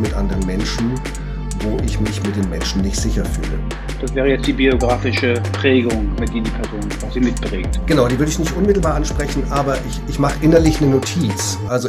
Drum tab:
HH |x---x---x-x-x---|x---x---x-x-x---|x---x---x-x-x---|x---x---x-x-x---|
SD |o-----o-o--o----|-o----o-o---o---|-----o--o-o-----|o----o--o--oo---|
BD |o--o------------|---o----------o-|o--o------------|---o------------|

HH |x---x---x-x-x---|x---x-x-x-x-x---|x---x---x-x-x---|x---x---x-x-x---|
SD |o-----o-o--o----|-o----o-o---o---|-----o--o-o-----|o----o--o--oo---|
BD |o--o------------|---o----------o-|o--o------------|---o------------|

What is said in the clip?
mit anderen Menschen, wo ich mich mit den Menschen nicht sicher fühle. Das wäre jetzt die biografische Prägung, mit die die Person quasi mitbringt. Genau, die würde ich nicht unmittelbar ansprechen, aber ich, ich mache innerlich eine Notiz. Also